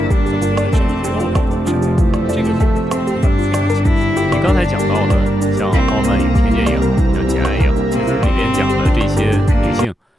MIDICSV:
0, 0, Header, 1, 8, 480
1, 0, Start_track
1, 0, Tempo, 625000
1, 559, Time_signature, 4, 2, 24, 8
1, 7563, End_track
2, 0, Start_track
2, 0, Title_t, "Analog synth pad"
2, 0, Program_c, 0, 89
2, 0, Note_on_c, 0, 55, 78
2, 0, Note_on_c, 0, 62, 83
2, 0, Note_on_c, 0, 70, 83
2, 0, Note_on_c, 0, 74, 79
2, 558, Note_off_c, 0, 70, 0
2, 560, Note_off_c, 0, 55, 0
2, 1004, Note_on_c, 0, 60, 93
2, 1222, Note_on_c, 0, 76, 72
2, 1327, Note_off_c, 0, 62, 0
2, 1329, Note_off_c, 0, 74, 0
2, 1414, Note_on_c, 0, 69, 92
2, 2479, Note_on_c, 0, 55, 87
2, 2482, Note_off_c, 0, 69, 0
2, 2947, Note_on_c, 0, 62, 98
2, 2981, Note_on_c, 0, 74, 79
2, 3086, Note_on_c, 0, 82, 91
2, 3249, Note_off_c, 0, 76, 0
2, 3250, Note_off_c, 0, 60, 0
2, 4689, Note_on_c, 0, 60, 89
2, 5029, Note_off_c, 0, 74, 0
2, 5170, Note_off_c, 0, 62, 0
2, 5264, Note_on_c, 0, 76, 78
2, 6591, Note_on_c, 0, 62, 93
2, 7088, Note_off_c, 0, 60, 0
2, 7088, Note_off_c, 0, 76, 0
2, 7186, Note_on_c, 0, 74, 102
2, 7563, Note_off_c, 0, 55, 0
2, 7563, Note_off_c, 0, 62, 0
2, 7563, Note_off_c, 0, 74, 0
2, 7563, Note_off_c, 0, 82, 0
2, 7563, End_track
3, 0, Start_track
3, 0, Title_t, "Synth arpeggio sound"
3, 0, Program_c, 1, 84
3, 78, Note_on_c, 1, 62, 84
3, 145, Note_off_c, 1, 62, 0
3, 198, Note_on_c, 1, 67, 81
3, 265, Note_off_c, 1, 67, 0
3, 318, Note_on_c, 1, 65, 78
3, 385, Note_off_c, 1, 65, 0
3, 439, Note_on_c, 1, 74, 78
3, 479, Note_off_c, 1, 74, 0
3, 559, Note_on_c, 1, 69, 104
3, 625, Note_off_c, 1, 69, 0
3, 679, Note_on_c, 1, 62, 77
3, 745, Note_off_c, 1, 62, 0
3, 801, Note_on_c, 1, 67, 84
3, 866, Note_off_c, 1, 67, 0
3, 921, Note_on_c, 1, 65, 76
3, 986, Note_off_c, 1, 65, 0
3, 1039, Note_on_c, 1, 74, 79
3, 1079, Note_off_c, 1, 74, 0
3, 1159, Note_on_c, 1, 69, 98
3, 1225, Note_off_c, 1, 69, 0
3, 1279, Note_on_c, 1, 62, 74
3, 1345, Note_off_c, 1, 62, 0
3, 1399, Note_on_c, 1, 67, 78
3, 1465, Note_off_c, 1, 67, 0
3, 1519, Note_on_c, 1, 65, 90
3, 1585, Note_off_c, 1, 65, 0
3, 1640, Note_on_c, 1, 74, 75
3, 1679, Note_off_c, 1, 74, 0
3, 1760, Note_on_c, 1, 74, 103
3, 1826, Note_off_c, 1, 74, 0
3, 1880, Note_on_c, 1, 67, 82
3, 1919, Note_off_c, 1, 67, 0
3, 2001, Note_on_c, 1, 67, 84
3, 2066, Note_off_c, 1, 67, 0
3, 2120, Note_on_c, 1, 69, 78
3, 2219, Note_off_c, 1, 69, 0
3, 2239, Note_on_c, 1, 69, 77
3, 2279, Note_off_c, 1, 69, 0
3, 2359, Note_on_c, 1, 67, 81
3, 2426, Note_off_c, 1, 67, 0
3, 2480, Note_on_c, 1, 67, 83
3, 2546, Note_off_c, 1, 67, 0
3, 2599, Note_on_c, 1, 65, 74
3, 2665, Note_off_c, 1, 65, 0
3, 2719, Note_on_c, 1, 74, 77
3, 2759, Note_off_c, 1, 74, 0
3, 2839, Note_on_c, 1, 70, 107
3, 2905, Note_off_c, 1, 70, 0
3, 2960, Note_on_c, 1, 62, 81
3, 3026, Note_off_c, 1, 62, 0
3, 3080, Note_on_c, 1, 67, 85
3, 3146, Note_off_c, 1, 67, 0
3, 3201, Note_on_c, 1, 65, 73
3, 3266, Note_off_c, 1, 65, 0
3, 3319, Note_on_c, 1, 74, 75
3, 3359, Note_off_c, 1, 74, 0
3, 3439, Note_on_c, 1, 70, 112
3, 3505, Note_off_c, 1, 70, 0
3, 3559, Note_on_c, 1, 62, 73
3, 3625, Note_off_c, 1, 62, 0
3, 3678, Note_on_c, 1, 67, 73
3, 3745, Note_off_c, 1, 67, 0
3, 3798, Note_on_c, 1, 65, 82
3, 3865, Note_off_c, 1, 65, 0
3, 3918, Note_on_c, 1, 74, 85
3, 3958, Note_off_c, 1, 74, 0
3, 4039, Note_on_c, 1, 70, 104
3, 4105, Note_off_c, 1, 70, 0
3, 4158, Note_on_c, 1, 62, 78
3, 4225, Note_off_c, 1, 62, 0
3, 4280, Note_on_c, 1, 67, 82
3, 4346, Note_off_c, 1, 67, 0
3, 4399, Note_on_c, 1, 64, 80
3, 4465, Note_off_c, 1, 64, 0
3, 4518, Note_on_c, 1, 74, 77
3, 4559, Note_off_c, 1, 74, 0
3, 4638, Note_on_c, 1, 70, 106
3, 4705, Note_off_c, 1, 70, 0
3, 4756, Note_on_c, 1, 62, 80
3, 4824, Note_off_c, 1, 62, 0
3, 4877, Note_on_c, 1, 67, 82
3, 4944, Note_off_c, 1, 67, 0
3, 4997, Note_on_c, 1, 64, 83
3, 5064, Note_off_c, 1, 64, 0
3, 5117, Note_on_c, 1, 74, 76
3, 5158, Note_off_c, 1, 74, 0
3, 5237, Note_on_c, 1, 70, 106
3, 5304, Note_off_c, 1, 70, 0
3, 5357, Note_on_c, 1, 62, 90
3, 5424, Note_off_c, 1, 62, 0
3, 5478, Note_on_c, 1, 67, 79
3, 5545, Note_off_c, 1, 67, 0
3, 5598, Note_on_c, 1, 64, 78
3, 5665, Note_off_c, 1, 64, 0
3, 5717, Note_on_c, 1, 74, 84
3, 5758, Note_off_c, 1, 74, 0
3, 5836, Note_on_c, 1, 70, 111
3, 5904, Note_off_c, 1, 70, 0
3, 5957, Note_on_c, 1, 62, 76
3, 6024, Note_off_c, 1, 62, 0
3, 6077, Note_on_c, 1, 67, 74
3, 6144, Note_off_c, 1, 67, 0
3, 6198, Note_on_c, 1, 64, 84
3, 6265, Note_off_c, 1, 64, 0
3, 6317, Note_on_c, 1, 74, 85
3, 6358, Note_off_c, 1, 74, 0
3, 6437, Note_on_c, 1, 70, 106
3, 6504, Note_off_c, 1, 70, 0
3, 6558, Note_on_c, 1, 62, 77
3, 6625, Note_off_c, 1, 62, 0
3, 6678, Note_on_c, 1, 67, 78
3, 6745, Note_off_c, 1, 67, 0
3, 6800, Note_on_c, 1, 65, 82
3, 6866, Note_off_c, 1, 65, 0
3, 6919, Note_on_c, 1, 74, 83
3, 6959, Note_off_c, 1, 74, 0
3, 7039, Note_on_c, 1, 70, 106
3, 7105, Note_off_c, 1, 70, 0
3, 7158, Note_on_c, 1, 62, 79
3, 7225, Note_off_c, 1, 62, 0
3, 7278, Note_on_c, 1, 67, 85
3, 7345, Note_off_c, 1, 67, 0
3, 7398, Note_on_c, 1, 65, 77
3, 7465, Note_off_c, 1, 65, 0
3, 7517, Note_on_c, 1, 74, 76
3, 7558, Note_off_c, 1, 74, 0
3, 7563, End_track
4, 0, Start_track
4, 0, Title_t, "Cello"
4, 0, Program_c, 2, 42
4, 0, Note_on_c, 2, 64, 109
4, 75, Note_on_c, 2, 62, 103
4, 86, Note_off_c, 2, 64, 0
4, 557, Note_on_c, 2, 60, 88
4, 568, Note_off_c, 2, 62, 0
4, 1278, Note_off_c, 2, 60, 0
4, 1518, Note_on_c, 2, 57, 87
4, 2245, Note_on_c, 2, 60, 92
4, 2256, Note_off_c, 2, 57, 0
4, 2481, Note_on_c, 2, 62, 106
4, 2493, Note_off_c, 2, 60, 0
4, 2965, Note_on_c, 2, 64, 116
4, 2977, Note_off_c, 2, 62, 0
4, 3443, Note_on_c, 2, 62, 99
4, 3455, Note_off_c, 2, 64, 0
4, 4161, Note_off_c, 2, 62, 0
4, 4399, Note_on_c, 2, 60, 121
4, 4640, Note_on_c, 2, 58, 110
4, 4651, Note_off_c, 2, 60, 0
4, 5359, Note_off_c, 2, 58, 0
4, 6077, Note_on_c, 2, 58, 103
4, 6320, Note_on_c, 2, 60, 123
4, 6332, Note_off_c, 2, 58, 0
4, 7040, Note_off_c, 2, 60, 0
4, 7278, Note_on_c, 2, 58, 115
4, 7563, Note_off_c, 2, 58, 0
4, 7563, End_track
5, 0, Start_track
5, 0, Title_t, "Felt piano"
5, 0, Program_c, 3, 0
5, 0, Control_c, 3, 64, 127
5, 0, Note_on_c, 3, 55, 78
5, 0, Note_on_c, 3, 58, 80
5, 0, Note_on_c, 3, 62, 85
5, 0, Note_on_c, 3, 67, 108
5, 82, Note_off_c, 3, 55, 0
5, 82, Note_on_c, 3, 55, 105
5, 309, Note_off_c, 3, 55, 0
5, 323, Note_off_c, 3, 58, 0
5, 323, Note_on_c, 3, 58, 72
5, 549, Note_off_c, 3, 58, 0
5, 562, Note_on_c, 3, 57, 88
5, 568, Control_c, 3, 64, 0
5, 572, Note_off_c, 3, 67, 0
5, 576, Note_off_c, 3, 62, 0
5, 701, Control_c, 3, 64, 127
5, 789, Note_off_c, 3, 57, 0
5, 802, Note_on_c, 3, 60, 78
5, 1029, Note_off_c, 3, 60, 0
5, 1043, Note_on_c, 3, 57, 78
5, 1269, Note_off_c, 3, 57, 0
5, 1283, Note_on_c, 3, 53, 102
5, 1509, Note_off_c, 3, 53, 0
5, 1523, Note_on_c, 3, 52, 82
5, 1658, Note_off_c, 3, 52, 0
5, 1762, Note_on_c, 3, 53, 76
5, 1988, Note_off_c, 3, 53, 0
5, 2000, Note_on_c, 3, 57, 106
5, 2228, Note_off_c, 3, 57, 0
5, 2239, Note_on_c, 3, 60, 75
5, 2467, Note_off_c, 3, 60, 0
5, 2479, Note_on_c, 3, 55, 82
5, 2490, Control_c, 3, 64, 0
5, 2627, Control_c, 3, 64, 127
5, 2707, Note_off_c, 3, 55, 0
5, 2718, Note_on_c, 3, 67, 73
5, 2947, Note_off_c, 3, 67, 0
5, 2958, Note_on_c, 3, 62, 74
5, 3186, Note_off_c, 3, 62, 0
5, 3199, Note_on_c, 3, 67, 113
5, 3427, Note_off_c, 3, 67, 0
5, 3440, Note_on_c, 3, 62, 83
5, 3577, Note_off_c, 3, 62, 0
5, 3680, Note_on_c, 3, 58, 77
5, 3908, Note_off_c, 3, 58, 0
5, 3920, Note_on_c, 3, 55, 100
5, 4147, Note_off_c, 3, 55, 0
5, 4161, Note_on_c, 3, 58, 74
5, 4388, Note_off_c, 3, 58, 0
5, 4401, Note_on_c, 3, 58, 83
5, 4410, Control_c, 3, 64, 0
5, 4534, Control_c, 3, 64, 127
5, 4628, Note_off_c, 3, 58, 0
5, 4642, Note_on_c, 3, 60, 77
5, 4869, Note_off_c, 3, 60, 0
5, 4881, Note_on_c, 3, 58, 74
5, 5108, Note_off_c, 3, 58, 0
5, 5123, Note_on_c, 3, 55, 101
5, 5349, Note_off_c, 3, 55, 0
5, 5360, Note_on_c, 3, 52, 85
5, 5496, Note_off_c, 3, 52, 0
5, 5602, Note_on_c, 3, 55, 78
5, 5829, Note_off_c, 3, 55, 0
5, 5842, Note_on_c, 3, 58, 102
5, 6068, Note_off_c, 3, 58, 0
5, 6080, Note_on_c, 3, 60, 76
5, 6308, Note_off_c, 3, 60, 0
5, 6322, Note_on_c, 3, 55, 82
5, 6328, Control_c, 3, 64, 0
5, 6475, Control_c, 3, 64, 127
5, 6549, Note_off_c, 3, 55, 0
5, 6564, Note_on_c, 3, 67, 79
5, 6789, Note_off_c, 3, 67, 0
5, 6801, Note_on_c, 3, 62, 77
5, 7028, Note_off_c, 3, 62, 0
5, 7042, Note_on_c, 3, 67, 108
5, 7269, Note_off_c, 3, 67, 0
5, 7284, Note_on_c, 3, 62, 88
5, 7418, Note_off_c, 3, 62, 0
5, 7520, Note_on_c, 3, 58, 79
5, 7563, Note_off_c, 3, 58, 0
5, 7563, End_track
6, 0, Start_track
6, 0, Title_t, "Double bass section"
6, 0, Program_c, 4, 48
6, 0, Note_on_c, 4, 31, 96
6, 536, Note_off_c, 4, 31, 0
6, 560, Note_on_c, 4, 29, 96
6, 2456, Note_off_c, 4, 29, 0
6, 2480, Note_on_c, 4, 31, 96
6, 4376, Note_off_c, 4, 31, 0
6, 4399, Note_on_c, 4, 36, 103
6, 6295, Note_off_c, 4, 36, 0
6, 6320, Note_on_c, 4, 31, 99
6, 7563, Note_off_c, 4, 31, 0
6, 7563, End_track
7, 0, Start_track
7, 0, Title_t, "Percussion blips"
7, 441, Note_on_c, 9, 77, 67
7, 518, Note_off_c, 9, 77, 0
7, 1039, Note_on_c, 9, 77, 65
7, 1116, Note_off_c, 9, 77, 0
7, 1641, Note_on_c, 9, 77, 70
7, 1718, Note_off_c, 9, 77, 0
7, 2238, Note_on_c, 9, 77, 70
7, 2315, Note_off_c, 9, 77, 0
7, 2718, Note_on_c, 9, 77, 66
7, 2795, Note_off_c, 9, 77, 0
7, 3320, Note_on_c, 9, 77, 64
7, 3397, Note_off_c, 9, 77, 0
7, 3920, Note_on_c, 9, 77, 63
7, 3996, Note_off_c, 9, 77, 0
7, 4519, Note_on_c, 9, 77, 62
7, 4596, Note_off_c, 9, 77, 0
7, 5119, Note_on_c, 9, 77, 65
7, 5195, Note_off_c, 9, 77, 0
7, 5721, Note_on_c, 9, 77, 59
7, 5798, Note_off_c, 9, 77, 0
7, 6321, Note_on_c, 9, 77, 62
7, 6397, Note_off_c, 9, 77, 0
7, 6919, Note_on_c, 9, 77, 68
7, 6996, Note_off_c, 9, 77, 0
7, 7520, Note_on_c, 9, 77, 64
7, 7563, Note_off_c, 9, 77, 0
7, 7563, End_track
8, 0, Start_track
8, 0, Title_t, "Drums"
8, 80, Note_on_c, 9, 36, 113
8, 81, Note_on_c, 9, 82, 43
8, 157, Note_off_c, 9, 36, 0
8, 158, Note_off_c, 9, 82, 0
8, 202, Note_on_c, 9, 82, 24
8, 279, Note_off_c, 9, 82, 0
8, 321, Note_on_c, 9, 82, 81
8, 398, Note_off_c, 9, 82, 0
8, 441, Note_on_c, 9, 82, 35
8, 518, Note_off_c, 9, 82, 0
8, 559, Note_on_c, 9, 82, 44
8, 560, Note_on_c, 9, 36, 109
8, 636, Note_off_c, 9, 82, 0
8, 637, Note_off_c, 9, 36, 0
8, 682, Note_on_c, 9, 82, 22
8, 758, Note_off_c, 9, 82, 0
8, 799, Note_on_c, 9, 82, 82
8, 876, Note_off_c, 9, 82, 0
8, 920, Note_on_c, 9, 82, 31
8, 997, Note_off_c, 9, 82, 0
8, 1039, Note_on_c, 9, 82, 46
8, 1040, Note_on_c, 9, 36, 111
8, 1116, Note_off_c, 9, 82, 0
8, 1117, Note_off_c, 9, 36, 0
8, 1160, Note_on_c, 9, 82, 22
8, 1236, Note_off_c, 9, 82, 0
8, 1280, Note_on_c, 9, 82, 81
8, 1356, Note_off_c, 9, 82, 0
8, 1400, Note_on_c, 9, 82, 35
8, 1477, Note_off_c, 9, 82, 0
8, 1520, Note_on_c, 9, 36, 112
8, 1521, Note_on_c, 9, 82, 42
8, 1597, Note_off_c, 9, 36, 0
8, 1598, Note_off_c, 9, 82, 0
8, 1641, Note_on_c, 9, 82, 23
8, 1718, Note_off_c, 9, 82, 0
8, 1759, Note_on_c, 9, 82, 74
8, 1836, Note_off_c, 9, 82, 0
8, 1879, Note_on_c, 9, 82, 31
8, 1956, Note_off_c, 9, 82, 0
8, 1999, Note_on_c, 9, 82, 43
8, 2000, Note_on_c, 9, 36, 106
8, 2075, Note_off_c, 9, 82, 0
8, 2077, Note_off_c, 9, 36, 0
8, 2119, Note_on_c, 9, 82, 23
8, 2196, Note_off_c, 9, 82, 0
8, 2238, Note_on_c, 9, 82, 79
8, 2315, Note_off_c, 9, 82, 0
8, 2359, Note_on_c, 9, 82, 34
8, 2436, Note_off_c, 9, 82, 0
8, 2479, Note_on_c, 9, 82, 42
8, 2480, Note_on_c, 9, 36, 107
8, 2556, Note_off_c, 9, 82, 0
8, 2557, Note_off_c, 9, 36, 0
8, 2599, Note_on_c, 9, 82, 19
8, 2676, Note_off_c, 9, 82, 0
8, 2718, Note_on_c, 9, 82, 81
8, 2795, Note_off_c, 9, 82, 0
8, 2839, Note_on_c, 9, 82, 32
8, 2916, Note_off_c, 9, 82, 0
8, 2959, Note_on_c, 9, 82, 44
8, 2960, Note_on_c, 9, 36, 104
8, 3035, Note_off_c, 9, 82, 0
8, 3037, Note_off_c, 9, 36, 0
8, 3079, Note_on_c, 9, 82, 22
8, 3156, Note_off_c, 9, 82, 0
8, 3199, Note_on_c, 9, 82, 69
8, 3276, Note_off_c, 9, 82, 0
8, 3320, Note_on_c, 9, 82, 33
8, 3397, Note_off_c, 9, 82, 0
8, 3440, Note_on_c, 9, 36, 104
8, 3440, Note_on_c, 9, 82, 43
8, 3517, Note_off_c, 9, 36, 0
8, 3517, Note_off_c, 9, 82, 0
8, 3562, Note_on_c, 9, 82, 22
8, 3638, Note_off_c, 9, 82, 0
8, 3681, Note_on_c, 9, 82, 69
8, 3758, Note_off_c, 9, 82, 0
8, 3801, Note_on_c, 9, 82, 29
8, 3877, Note_off_c, 9, 82, 0
8, 3920, Note_on_c, 9, 36, 106
8, 3920, Note_on_c, 9, 82, 40
8, 3996, Note_off_c, 9, 82, 0
8, 3997, Note_off_c, 9, 36, 0
8, 4039, Note_on_c, 9, 82, 22
8, 4116, Note_off_c, 9, 82, 0
8, 4159, Note_on_c, 9, 82, 75
8, 4236, Note_off_c, 9, 82, 0
8, 4278, Note_on_c, 9, 82, 32
8, 4354, Note_off_c, 9, 82, 0
8, 4398, Note_on_c, 9, 82, 41
8, 4400, Note_on_c, 9, 36, 98
8, 4474, Note_off_c, 9, 82, 0
8, 4477, Note_off_c, 9, 36, 0
8, 4519, Note_on_c, 9, 82, 18
8, 4596, Note_off_c, 9, 82, 0
8, 4638, Note_on_c, 9, 82, 75
8, 4715, Note_off_c, 9, 82, 0
8, 4759, Note_on_c, 9, 82, 31
8, 4836, Note_off_c, 9, 82, 0
8, 4880, Note_on_c, 9, 36, 100
8, 4880, Note_on_c, 9, 82, 45
8, 4957, Note_off_c, 9, 36, 0
8, 4957, Note_off_c, 9, 82, 0
8, 4999, Note_on_c, 9, 82, 20
8, 5076, Note_off_c, 9, 82, 0
8, 5119, Note_on_c, 9, 82, 66
8, 5195, Note_off_c, 9, 82, 0
8, 5239, Note_on_c, 9, 82, 33
8, 5316, Note_off_c, 9, 82, 0
8, 5359, Note_on_c, 9, 82, 44
8, 5361, Note_on_c, 9, 36, 111
8, 5436, Note_off_c, 9, 82, 0
8, 5437, Note_off_c, 9, 36, 0
8, 5480, Note_on_c, 9, 82, 21
8, 5557, Note_off_c, 9, 82, 0
8, 5600, Note_on_c, 9, 82, 69
8, 5676, Note_off_c, 9, 82, 0
8, 5721, Note_on_c, 9, 82, 28
8, 5798, Note_off_c, 9, 82, 0
8, 5840, Note_on_c, 9, 36, 100
8, 5840, Note_on_c, 9, 82, 43
8, 5917, Note_off_c, 9, 36, 0
8, 5917, Note_off_c, 9, 82, 0
8, 5961, Note_on_c, 9, 82, 22
8, 6037, Note_off_c, 9, 82, 0
8, 6080, Note_on_c, 9, 82, 79
8, 6157, Note_off_c, 9, 82, 0
8, 6200, Note_on_c, 9, 82, 33
8, 6277, Note_off_c, 9, 82, 0
8, 6320, Note_on_c, 9, 36, 102
8, 6321, Note_on_c, 9, 82, 41
8, 6397, Note_off_c, 9, 36, 0
8, 6397, Note_off_c, 9, 82, 0
8, 6441, Note_on_c, 9, 82, 20
8, 6518, Note_off_c, 9, 82, 0
8, 6558, Note_on_c, 9, 82, 73
8, 6635, Note_off_c, 9, 82, 0
8, 6678, Note_on_c, 9, 82, 30
8, 6755, Note_off_c, 9, 82, 0
8, 6800, Note_on_c, 9, 36, 103
8, 6800, Note_on_c, 9, 82, 41
8, 6877, Note_off_c, 9, 36, 0
8, 6877, Note_off_c, 9, 82, 0
8, 6919, Note_on_c, 9, 82, 21
8, 6996, Note_off_c, 9, 82, 0
8, 7040, Note_on_c, 9, 82, 70
8, 7117, Note_off_c, 9, 82, 0
8, 7160, Note_on_c, 9, 82, 33
8, 7237, Note_off_c, 9, 82, 0
8, 7278, Note_on_c, 9, 82, 42
8, 7280, Note_on_c, 9, 36, 108
8, 7355, Note_off_c, 9, 82, 0
8, 7356, Note_off_c, 9, 36, 0
8, 7400, Note_on_c, 9, 82, 22
8, 7477, Note_off_c, 9, 82, 0
8, 7520, Note_on_c, 9, 82, 68
8, 7563, Note_off_c, 9, 82, 0
8, 7563, End_track
0, 0, End_of_file